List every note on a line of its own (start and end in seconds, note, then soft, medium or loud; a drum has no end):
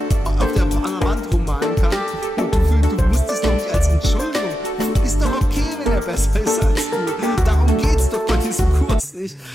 0.00 1.18 D3 medium
0.00 0.71 A3 medium
0.00 0.40 D4 medium
0.00 0.17 F#4 medium
0.10 0.45 G1 loud
0.10 2.53 G2 medium
0.10 kick loud
0.10 closed hi-hat medium
0.10 shaker medium
0.25 shaker medium
0.40 0.53 A#3 medium
0.40 1.62 D4 medium
0.40 0.53 D4 medium
0.40 0.53 G4 medium
0.40 0.53 A4 medium
0.40 0.52 C5 medium
0.40 closed hi-hat medium
0.56 0.79 G1 loud
0.56 kick loud
0.56 shaker medium
0.71 2.59 A#3 medium
0.71 closed hi-hat medium
0.71 shaker medium
0.87 closed hi-hat medium
0.87 shaker medium
1.01 1.13 F#1 loud
1.01 1.13 A#3 medium
1.01 1.13 D4 medium
1.01 1.14 G4 medium
1.01 1.14 A4 medium
1.01 1.13 A#4 medium
1.01 kick loud
1.01 closed hi-hat medium
1.01 high timbale medium
1.01 shaker medium
1.17 shaker medium
1.32 1.55 G1 loud
1.32 kick loud
1.32 closed hi-hat medium
1.32 shaker medium
1.47 closed hi-hat medium
1.47 shaker soft
1.61 1.74 A#3 medium
1.61 1.74 D4 medium
1.61 2.83 D4 medium
1.61 1.74 G4 medium
1.61 1.73 A4 medium
1.61 1.75 A4 medium
1.61 snare medium
1.61 closed hi-hat medium
1.61 shaker medium
1.77 kick loud
1.77 shaker medium
1.92 2.35 G4 medium
1.92 4.34 A4 medium
1.92 snare loud
1.92 clap medium
1.92 closed hi-hat medium
1.92 shaker medium
2.08 closed hi-hat soft
2.08 shaker soft
2.22 2.28 G4 medium
2.22 2.29 A4 medium
2.22 closed hi-hat medium
2.22 shaker medium
2.37 2.50 A#3 medium
2.37 2.50 D4 medium
2.37 2.50 G4 medium
2.37 2.50 A4 medium
2.37 high timbale medium
2.37 shaker medium
2.53 2.87 D2 loud
2.53 6.03 D3 medium
2.53 2.64 A4 loud
2.53 kick loud
2.53 closed hi-hat medium
2.53 shaker medium
2.68 shaker medium
2.82 2.95 A3 medium
2.82 2.95 D4 medium
2.82 4.04 D4 medium
2.82 2.96 F#4 medium
2.82 2.96 A4 medium
2.82 closed hi-hat medium
2.82 shaker soft
2.99 3.21 C2 medium
2.99 3.10 C5 medium
2.99 kick medium
2.99 shaker medium
3.13 5.56 A3 medium
3.13 closed hi-hat medium
3.13 shaker medium
3.29 3.40 D5 medium
3.29 closed hi-hat medium
3.29 shaker medium
3.43 3.55 A#1 loud
3.43 3.56 A3 medium
3.43 3.56 D4 medium
3.43 3.56 F#4 medium
3.43 3.57 A4 medium
3.43 3.55 D5 medium
3.43 snare loud
3.43 clap medium
3.43 closed hi-hat medium
3.59 shaker medium
3.74 3.97 D2 loud
3.74 3.86 D5 medium
3.74 kick loud
3.74 closed hi-hat medium
3.74 shaker medium
3.90 shaker medium
4.03 4.16 A3 medium
4.03 4.16 D4 medium
4.03 5.25 D4 medium
4.03 4.17 F#4 medium
4.03 4.17 A4 medium
4.03 kick medium
4.03 closed hi-hat medium
4.03 shaker medium
4.19 4.31 C5 medium
4.19 shaker medium
4.34 5.01 F#4 medium
4.34 4.78 D5 medium
4.34 snare loud
4.34 clap medium
4.34 closed hi-hat medium
4.34 shaker medium
4.50 shaker medium
4.64 4.71 F#4 medium
4.64 4.72 A4 medium
4.64 closed hi-hat medium
4.64 shaker medium
4.79 4.92 A3 medium
4.79 4.92 D4 medium
4.79 4.92 F#4 medium
4.79 4.93 A4 medium
4.79 snare medium
4.79 shaker medium
4.95 5.30 G1 loud
4.95 7.38 G2 medium
4.95 kick loud
4.95 closed hi-hat medium
4.95 shaker medium
5.10 shaker medium
5.25 5.37 A#3 medium
5.25 6.47 D4 medium
5.25 5.38 D4 medium
5.25 5.38 G4 medium
5.25 5.38 A4 medium
5.25 5.37 C5 medium
5.25 closed hi-hat medium
5.25 shaker soft
5.41 5.64 G1 medium
5.41 kick loud
5.41 shaker medium
5.56 7.44 A#3 medium
5.56 closed hi-hat medium
5.56 shaker medium
5.71 closed hi-hat soft
5.71 shaker medium
5.85 5.98 F#1 loud
5.85 5.98 A#3 medium
5.85 5.98 D4 medium
5.85 5.99 G4 medium
5.85 5.99 A4 medium
5.85 5.98 A#4 medium
5.85 closed hi-hat medium
6.01 shaker medium
6.17 6.39 G1 loud
6.17 closed hi-hat medium
6.17 shaker medium
6.32 shaker medium
6.46 6.59 A#3 medium
6.46 6.59 D4 medium
6.46 9.01 D4 medium
6.46 6.59 G4 medium
6.46 6.58 A4 medium
6.46 6.60 A4 medium
6.46 closed hi-hat medium
6.46 shaker medium
6.62 kick loud
6.62 shaker medium
6.77 9.01 A4 medium
6.77 snare loud
6.77 clap medium
6.77 closed hi-hat medium
6.77 shaker medium
6.92 7.04 A#4 medium
6.92 shaker medium
7.07 7.13 G4 medium
7.07 7.14 A4 medium
7.07 closed hi-hat medium
7.07 shaker medium
7.22 7.35 A#3 medium
7.22 7.35 D4 medium
7.22 7.34 G4 medium
7.22 7.35 G4 medium
7.22 7.35 A4 medium
7.22 shaker medium
7.38 7.72 D2 loud
7.38 9.01 D3 medium
7.38 7.49 F#4 loud
7.38 kick loud
7.38 closed hi-hat medium
7.38 shaker medium
7.52 shaker medium
7.67 7.80 A3 medium
7.67 8.89 A3 medium
7.67 7.80 D4 medium
7.67 7.81 F#4 medium
7.67 7.81 A4 medium
7.67 closed hi-hat medium
7.67 shaker soft
7.83 8.06 C2 medium
7.83 7.95 A4 medium
7.83 kick loud
7.83 shaker medium
7.98 9.01 F#3 medium
7.98 closed hi-hat medium
7.98 shaker medium
8.14 8.25 A4 medium
8.14 closed hi-hat medium
8.14 shaker medium
8.28 8.40 A#1 loud
8.28 8.41 A3 medium
8.28 8.41 D4 medium
8.28 8.40 F4 medium
8.28 8.41 F#4 medium
8.28 8.42 A4 medium
8.28 snare loud
8.28 clap medium
8.28 closed hi-hat medium
8.44 shaker medium
8.59 8.82 D2 loud
8.59 8.70 F#4 medium
8.59 kick loud
8.59 closed hi-hat medium
8.59 shaker medium
8.75 shaker medium
8.88 9.01 A3 medium
8.88 9.01 D4 medium
8.88 9.01 F#4 medium
8.88 9.01 A4 medium
8.88 kick loud
8.88 closed hi-hat medium
8.88 shaker medium